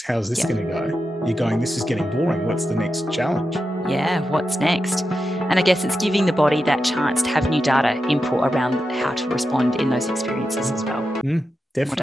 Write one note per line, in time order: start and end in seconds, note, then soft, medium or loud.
0.43 0.70 E3 medium
0.43 0.71 E3 loud
0.43 0.71 E4 medium
0.43 0.71 F#4 medium
0.43 0.71 G#4 medium
0.43 0.71 D#5 loud
0.43 0.72 D#5 medium
0.72 1.96 E3 medium
0.72 0.91 E3 medium
0.72 1.97 E4 medium
0.72 0.91 E4 medium
0.72 0.91 F#4 medium
0.72 0.91 G#4 medium
0.72 1.98 G#4 medium
0.72 0.91 D#5 medium
0.72 1.98 D#5 medium
0.93 1.20 E3 medium
0.93 1.20 E4 medium
0.93 1.20 F#4 medium
0.93 1.20 G#4 medium
0.93 1.20 E5 medium
1.22 1.49 E3 medium
1.22 1.49 E4 medium
1.22 1.49 F#4 medium
1.22 1.49 G#4 medium
1.22 1.49 D#5 loud
1.51 1.78 E3 medium
1.51 1.78 E4 medium
1.51 1.78 F#4 medium
1.51 1.78 G#4 medium
1.51 1.78 D#5 medium
1.80 1.97 E3 medium
1.80 1.97 E4 medium
1.80 1.98 F#4 medium
1.80 1.98 G#4 medium
1.80 1.97 D#5 medium
1.99 2.26 E3 loud
1.99 2.27 E3 medium
1.99 2.27 E4 medium
1.99 2.27 F#4 medium
1.99 2.27 G#4 medium
1.99 2.27 D#5 loud
2.27 3.52 E3 medium
2.27 2.46 E3 medium
2.27 3.53 E4 medium
2.27 2.46 E4 medium
2.27 2.46 F#4 medium
2.27 2.46 G#4 medium
2.27 3.54 G#4 medium
2.27 2.46 D#5 medium
2.27 3.54 D#5 medium
2.49 2.75 E3 medium
2.49 2.75 E4 medium
2.49 2.75 F#4 medium
2.49 2.75 G#4 medium
2.49 2.75 E5 medium
2.77 3.05 E3 medium
2.77 3.05 E4 medium
2.77 3.05 F#4 medium
2.77 3.05 G#4 medium
2.77 3.05 D#5 loud
3.07 3.34 E3 medium
3.07 3.34 E4 medium
3.07 3.34 F#4 medium
3.07 3.34 G#4 medium
3.07 3.34 D#5 medium
3.36 3.53 E3 medium
3.36 3.53 E4 medium
3.36 3.53 F#4 medium
3.36 3.53 G#4 medium
3.36 3.53 D#5 medium
3.54 3.82 F#3 medium
3.54 3.83 F#3 medium
3.54 3.83 F#4 medium
3.54 3.83 G#4 medium
3.54 3.83 A4 medium
3.54 3.83 E5 loud
3.54 3.83 E5 medium
3.83 5.08 F#3 medium
3.83 4.02 F#3 medium
3.83 5.09 F#4 medium
3.83 4.02 F#4 medium
3.83 4.02 G#4 medium
3.83 4.02 A4 medium
3.83 5.09 A4 medium
3.83 4.02 E5 medium
3.87 5.10 E5 medium
4.05 4.31 F#3 medium
4.05 4.31 F#4 medium
4.05 4.31 G#4 medium
4.05 4.31 A4 medium
4.05 4.31 F#5 medium
4.33 4.61 F#3 medium
4.33 4.61 F#4 medium
4.33 4.61 G#4 medium
4.33 4.61 A4 medium
4.33 4.61 E5 loud
4.63 4.90 F#3 medium
4.63 4.90 F#4 medium
4.63 4.90 G#4 medium
4.63 4.90 A4 medium
4.63 4.90 E5 medium
4.92 5.09 F#3 medium
4.92 5.09 F#4 medium
4.92 5.09 G#4 medium
4.92 5.09 A4 medium
4.92 5.09 E5 medium
5.10 5.38 F#3 loud
5.10 5.39 F#3 loud
5.10 5.38 F#4 medium
5.10 5.39 F#4 medium
5.10 5.39 G#4 medium
5.10 5.39 A4 medium
5.10 5.39 E5 loud
5.39 6.46 F#3 medium
5.39 5.58 F#3 medium
5.39 6.46 F#4 medium
5.39 5.58 F#4 medium
5.39 5.58 G#4 medium
5.39 5.58 A4 medium
5.39 6.47 A4 medium
5.39 5.58 E5 medium
5.43 6.48 E5 loud
5.61 5.87 F#3 medium
5.61 5.87 F#4 medium
5.61 5.87 G#4 medium
5.61 5.87 A4 medium
5.61 5.87 F#5 medium
5.89 6.17 F#3 medium
5.89 6.17 F#4 medium
5.89 6.17 G#4 medium
5.89 6.17 A4 medium
5.89 6.17 E5 loud
6.19 6.45 F#3 medium
6.19 6.46 F#4 medium
6.19 6.46 G#4 medium
6.19 6.46 A4 medium
6.19 6.45 E5 medium
6.48 6.65 B3 medium
6.48 6.65 F#4 medium
6.48 6.65 A4 medium
6.48 6.65 C#5 medium
6.48 6.65 D#5 medium
6.66 6.94 B3 medium
6.66 6.94 B3 loud
6.66 6.94 F#4 medium
6.66 6.94 A4 medium
6.66 6.95 A4 medium
6.66 6.94 C#5 medium
6.66 6.94 D#5 loud
6.66 6.95 D#5 medium
6.95 8.20 B3 medium
6.95 7.14 B3 medium
6.95 8.20 F#4 medium
6.95 7.14 F#4 medium
6.95 7.14 A4 medium
6.95 8.21 A4 medium
6.95 7.14 C#5 medium
6.95 7.14 D#5 medium
6.95 8.22 D#5 medium
7.16 7.43 B3 medium
7.16 7.43 F#4 medium
7.16 7.43 A4 medium
7.16 7.43 C#5 medium
7.16 7.43 F#5 medium
7.45 7.72 B3 medium
7.45 7.72 F#4 medium
7.45 7.72 A4 medium
7.45 7.72 C#5 medium
7.45 7.72 D#5 medium
7.75 8.01 B3 medium
7.75 8.01 F#4 medium
7.75 8.01 A4 medium
7.75 8.01 C#5 medium
7.75 8.01 D#5 medium
8.03 8.21 B3 medium
8.03 8.21 F#4 medium
8.03 8.21 A4 medium
8.03 8.21 C#5 medium
8.03 8.21 D#5 medium
8.22 8.50 B3 medium
8.22 8.50 F#4 medium
8.22 8.50 A4 medium
8.22 8.51 A4 medium
8.22 8.50 C#5 medium
8.22 8.50 D#5 loud
8.22 8.51 D#5 loud
8.51 9.76 B3 medium
8.51 8.70 B3 medium
8.51 9.76 F#4 medium
8.51 8.70 F#4 medium
8.51 8.70 A4 medium
8.51 9.77 A4 medium
8.51 8.70 C#5 medium
8.51 8.70 D#5 medium
8.55 9.78 D#5 loud
8.72 8.99 B3 medium
8.72 8.99 F#4 medium
8.72 8.99 A4 medium
8.72 8.99 C#5 medium
8.72 8.99 F#5 medium
9.01 9.28 B3 medium
9.01 9.28 F#4 medium
9.01 9.28 A4 medium
9.01 9.28 C#5 medium
9.01 9.28 D#5 loud
9.31 9.57 B3 medium
9.31 9.57 F#4 medium
9.31 9.57 A4 medium
9.31 9.57 C#5 medium
9.31 9.57 D#5 medium
9.59 9.77 B3 medium
9.59 9.77 F#4 medium
9.59 9.77 A4 medium
9.59 9.77 C#5 medium
9.59 9.77 D#5 medium
9.78 10.05 A3 medium
9.78 10.06 A3 loud
9.78 10.06 E4 medium
9.78 10.06 G#4 medium
9.78 10.06 B4 medium
9.78 10.06 C#5 loud
9.78 10.07 C#5 loud
10.07 11.21 A3 medium
10.07 10.26 A3 medium
10.07 11.21 E4 medium
10.07 10.26 E4 medium
10.07 10.26 G#4 medium
10.07 11.21 G#4 medium
10.07 10.26 B4 medium
10.07 10.26 C#5 medium
10.11 11.21 C#5 medium
10.28 10.55 A3 medium
10.28 10.55 E4 medium
10.28 10.55 G#4 medium
10.28 10.55 B4 medium
10.28 10.55 E5 medium
10.57 10.84 A3 medium
10.57 10.84 E4 medium
10.57 10.84 G#4 medium
10.57 10.84 B4 medium
10.57 10.84 C#5 loud
10.86 11.13 A3 medium
10.86 11.13 E4 medium
10.86 11.13 G#4 medium
10.86 11.13 B4 medium
10.86 11.13 C#5 medium
11.15 11.21 A3 medium
11.15 11.21 E4 medium
11.15 11.21 G#4 medium
11.15 11.21 B4 medium
11.15 11.21 C#5 medium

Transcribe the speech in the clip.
How's this going to go? You're going, this is getting boring. What's the next challenge? Yeah, what's next? And I guess it's giving the body that chance to have new data input around how to respond in those experiences mm. as well. Mm, definitely.